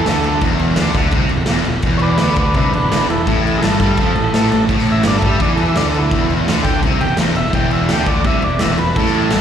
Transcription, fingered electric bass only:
0.07 D2
0.42 E1
0.76 D2
0.94 D2
1.12 C2
1.30 E1
1.49 E1
1.66 E1
1.83 E1
2.19 D2
2.37 D2
2.55 C2
2.71 E1
2.90 E1
3.08 E1
3.27 A1
3.63 G1
3.81 G2
3.98 F2
4.17 A1
4.34 A1
4.52 A1
4.69 A1
5.04 G1
5.22 G2
5.41 E2
5.76 D2
6.12 E1
6.45 D2
6.64 D2
6.82 C2
6.99 E1
7.17 E1
7.35 E1
7.53 E1
7.89 D2
8.06 D2
8.25 C2
8.43 E1
8.61 E1
8.79 E1
8.97 A1
9.33 G1

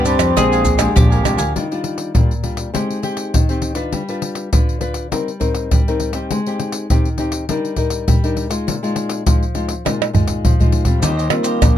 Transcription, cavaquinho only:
0.05 D4 G4 B4 D5
0.36 D4 A#4 F5 G#5
0.52 A#4 F5 G#5
0.65 muted cavaquinho stroke
0.78 A#4 F5 G#5
1.10 A#4 F5 G#5
1.23 D4 A#4 F5 G#5
1.37 A#4 F5 G#5
11.02 D#4 G4 C5 D#5
11.17 G4 C5 D#5
11.30 muted cavaquinho stroke
11.43 G4 C5 D#5

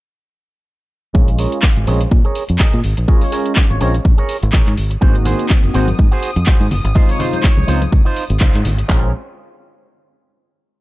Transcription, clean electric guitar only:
1.14 G#4 A#4 C#5
1.39 G#4 A#4 C#5
1.76 muted clean electric guitar stroke
1.87 G#4 A#4 C#5
2.11 muted clean electric guitar stroke
2.25 G#4 A#4 C#5
2.59 G#4 A#4 D#5
2.97 muted clean electric guitar stroke
3.08 G#4 A#4 C#5
3.32 G#4 A#4 C#5
3.70 muted clean electric guitar stroke
3.81 G#4 A#4 C#5
4.05 muted clean electric guitar stroke
4.18 G#4 A#4 C#5
4.53 G#4 A#4 C#5
4.90 muted clean electric guitar stroke
5.01 F#4 G#4 C5
5.25 F#4 G#4 C5
5.63 muted clean electric guitar stroke
5.74 F#4 G#4 C5
5.99 muted clean electric guitar stroke
6.11 F#4 G#4 C5
6.47 F#4 G#4 C5
6.84 muted clean electric guitar stroke
6.95 D#4 F4 C5
7.19 D#4 F4 C5
7.57 muted clean electric guitar stroke
7.67 D#4 F4 C5
7.92 muted clean electric guitar stroke
8.05 D#4 F4 C5
8.40 D#4 F4 C5
8.78 muted clean electric guitar stroke
8.88 C#4 G#4 A#4

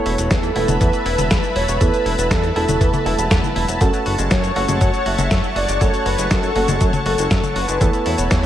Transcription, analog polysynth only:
Already playing: C#5
0.31 A4
0.81 B4
1.56 C#5
1.81 B4
2.31 A4
4.31 C#5
4.81 C#5
5.06 E5
5.57 D5
5.82 C#5
6.07 B4
6.31 A4
6.81 C#5
7.07 A4
7.56 B4
8.06 C#5

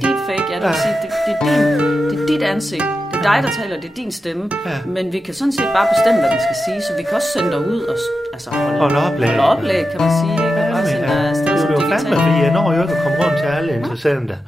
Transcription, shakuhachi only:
0.77 E5
1.09 E5
1.45 D5
1.79 A#4
2.15 A#4
5.62 E5
6.69 D5
7.04 D5
7.42 A#4
7.78 A#4
8.53 D5
8.90 D5
9.20 G5
9.28 E5
9.63 D5
9.99 E5
10.26 E5
10.37 D5
10.73 D5
11.08 C#5
11.21 D5
12.16 E5
12.86 D5

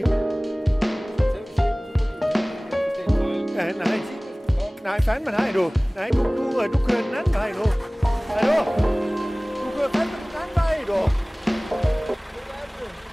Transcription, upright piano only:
0.03 A#3 D#4 G4
0.09 G#4 D#5
3.07 G#3 C#4 D#4
3.12 F4 G#4 C#5
6.10 A#3 C#4
6.14 F4 G#4 B4
6.25 C5
8.04 F5 A#5
8.29 D#5 G#5
8.42 C#5 G5
8.67 C5 F5
8.76 G#3 D#4 F4
8.82 G4 C5
11.71 C5 F5
11.84 A#4 D#5
12.09 G4 C5

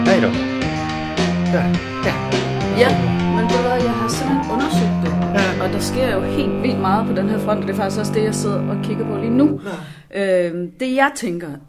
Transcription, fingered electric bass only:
Already playing: A#2
0.34 C3
0.62 D#2
1.18 F2
1.75 C3
2.03 C2
2.61 G2
2.90 F2
3.80 A#2
4.12 D#2
4.73 F2
5.38 G1

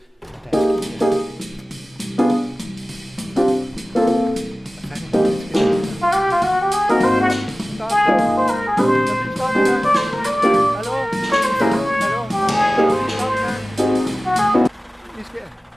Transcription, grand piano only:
0.52 A#3 D#4 G4 G#4
1.01 A#3 D#4 G4 G#4
2.18 B3 D4 F4 G#4
3.36 C4 D4 F4 G4
3.95 A#3 C4 F4 A4
4.07 A#3 C4 F4 A4
5.13 F2 G#3 A#3 D#4 G4
5.54 G#3 A#3 D#4 G4
6.89 A#3 C4 D#4 F#4
8.07 G#3 A#3 D#4 F4
8.78 G#3 C4 D4 G4
9.55 G#3 C4 D4 G4
10.43 A#3 D4 F4 G4
11.60 A#3 C#4 E4 G#4
12.78 A#3 D#4 G4 G#4
13.78 C4 D#4 F#4 G#4
14.54 C#3 B3 D#4 E4 F#4

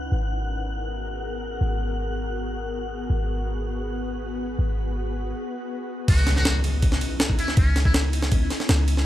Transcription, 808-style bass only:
Already playing: C#2
0.12 G#1
1.61 G#1
3.10 G#1
4.59 G#1
6.08 C#2
7.01 B1
7.20 C#2
7.57 C#2
8.69 C#2

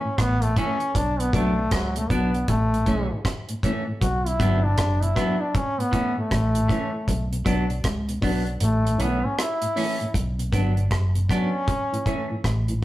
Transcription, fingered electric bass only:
0.19 A1
0.95 B1
1.34 B1
1.72 C#2
2.11 B1
2.49 A1
2.86 B1
4.02 B1
4.40 G1
4.78 F#1
6.31 A1
7.08 B1
7.46 B1
7.85 C#2
8.22 B1
8.61 A1
8.99 B1
10.15 B1
10.53 G1
10.91 F#1
12.45 A1

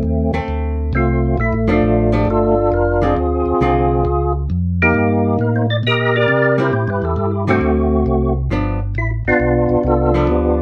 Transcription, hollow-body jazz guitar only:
0.34 A3 C4
1.68 F3 A3 D4
2.12 F3 A3 D4
3.02 D3 G#3 C4 F4
3.61 D3 G#3 C4 F4
6.58 G3 C4 E4
7.47 D3 A3 C4 F#4
8.51 F3 B3 D4
10.14 F3 B3 D4

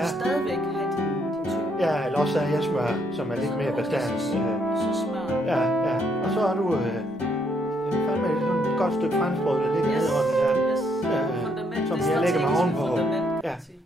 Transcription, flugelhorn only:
Already playing: F#4
0.50 G4
0.73 G4
1.21 E4
1.46 E4
1.70 G4
2.18 A4
3.40 C4
3.63 D4
4.34 E4
4.59 E4
5.06 C4
5.30 C4
5.54 E4
6.01 F#4
7.23 G4
7.46 A4
8.17 B4
8.41 B4
8.89 A4
9.13 G4
9.37 A4
10.09 C5
10.32 C5
10.81 A4
11.03 E4
11.28 F#4
11.99 G4
12.24 F#4
12.72 E4

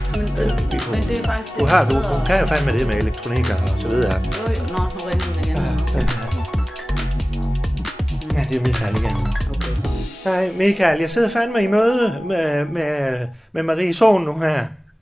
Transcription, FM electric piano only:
0.93 F#3 A#3 B3 C#4 D#4
2.70 E4 G#4 A4 B4 C#5
9.84 B3 D#4 E4 F#4 G#4

